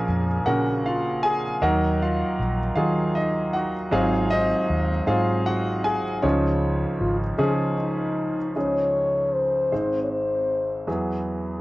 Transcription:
0.00 1.58 A#1 medium
0.00 1.58 A#2 medium
0.00 0.27 F3 medium
0.00 0.27 A#3 medium
0.00 0.28 C#4 medium
0.00 1.25 G#4 medium
0.00 0.27 A#4 medium
0.00 1.63 C#5 medium
0.00 0.86 F5 medium
0.00 1.23 G#5 medium
0.00 1.63 A#5 medium
0.08 0.38 F2 medium
0.46 1.37 A#2 medium
0.46 1.43 C#3 medium
0.46 1.43 A#3 medium
0.46 1.43 C#4 medium
0.46 0.83 F#4 medium
0.46 1.43 A#4 medium
0.46 0.86 F#5 medium
0.86 1.22 F4 medium
0.86 1.21 F5 medium
1.23 1.60 G#4 medium
1.23 1.63 G#5 medium
1.62 2.22 D#2 medium
1.62 3.89 D#2 medium
1.62 3.89 D#3 medium
1.62 2.58 F#3 medium
1.62 2.58 D#4 medium
1.62 1.99 F#4 medium
1.62 2.58 A#4 medium
1.62 2.02 F#5 medium
2.02 2.37 F4 medium
2.02 2.37 F5 medium
2.39 2.69 A#1 medium
2.76 3.67 D#3 medium
2.76 3.73 F#3 medium
2.76 3.16 D#4 medium
2.76 3.13 F4 medium
2.76 3.73 G#4 medium
2.76 3.16 F5 medium
3.15 3.52 D#4 medium
3.15 3.55 D#5 medium
3.53 3.91 F#4 medium
3.53 3.89 F#5 medium
3.91 6.19 G#1 medium
3.91 4.53 G#1 medium
3.91 6.19 G#2 medium
3.91 4.88 F#3 medium
3.91 4.88 C4 medium
3.91 4.31 D#4 medium
3.91 4.89 G#4 medium
3.91 4.30 C5 medium
3.91 4.32 F5 medium
3.96 4.30 F4 medium
4.30 5.05 D#4 medium
4.30 5.05 C5 medium
4.30 5.10 D#5 loud
4.70 5.00 D#2 medium
5.07 5.98 G#2 medium
5.07 6.04 F#3 medium
5.07 6.04 C4 medium
5.07 6.04 D#4 medium
5.07 5.45 F4 medium
5.07 5.84 G#4 medium
5.07 5.47 F5 medium
5.46 5.83 F#4 medium
5.46 5.86 F#5 medium
5.84 6.21 G#4 medium
5.84 6.24 G#5 medium
6.22 8.51 C#2 medium
6.22 6.84 C#2 medium
6.22 8.51 C#3 medium
6.22 7.20 F3 medium
6.22 7.37 C#4 medium
6.22 7.20 D#4 medium
6.22 7.74 F4 medium
6.22 7.37 G#4 medium
6.22 7.74 C#5 medium
7.01 7.31 G#1 medium
7.01 7.17 F4 medium
7.38 8.30 C#3 medium
7.38 8.36 F3 medium
7.38 8.36 C#4 medium
7.38 8.36 D#4 medium
7.38 7.54 G#4 medium
7.38 8.36 G#4 medium
7.78 8.52 D#4 medium
8.56 9.68 C#2 soft
8.56 9.68 C#3 soft
8.56 9.72 F3 soft
8.56 9.72 C#4 soft
8.56 9.71 D#4 soft
8.56 9.72 G#4 soft
8.56 9.35 C#5 medium
9.33 10.03 C5 medium
9.72 10.84 G#1 soft
9.72 10.84 G#2 soft
9.72 10.88 G#3 soft
9.72 10.88 C4 soft
9.72 10.88 D#4 soft
9.72 10.88 C5 soft
10.04 10.13 C#5 soft
10.12 10.88 C5 medium
10.87 11.61 E2 soft
10.87 11.61 F#3 soft
10.87 11.61 B3 soft
10.87 11.61 E4 soft
10.87 11.61 G#4 soft

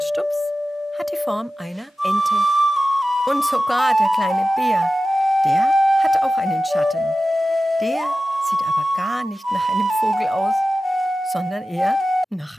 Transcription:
0.00 1.35 D5 soft
1.99 2.78 D6 loud
2.76 3.04 C#6 loud
3.02 3.31 B5 loud
3.29 3.56 D6 loud
3.54 3.80 C#6 medium
3.79 4.07 A5 loud
4.05 4.32 B5 loud
4.30 4.58 G5 medium
4.57 4.84 A5 loud
4.82 5.07 F#5 medium
5.05 6.48 G5 loud
6.46 6.69 F#5 medium
6.70 6.93 D5 medium
6.94 8.05 E5 medium
8.03 9.23 C#6 medium
9.45 9.91 B5 medium
9.90 10.15 A5 medium
10.13 10.40 F#5 medium
10.39 10.82 G5 medium
10.83 11.49 F#5 medium
11.77 12.02 G5 loud
12.00 12.24 F#5 loud

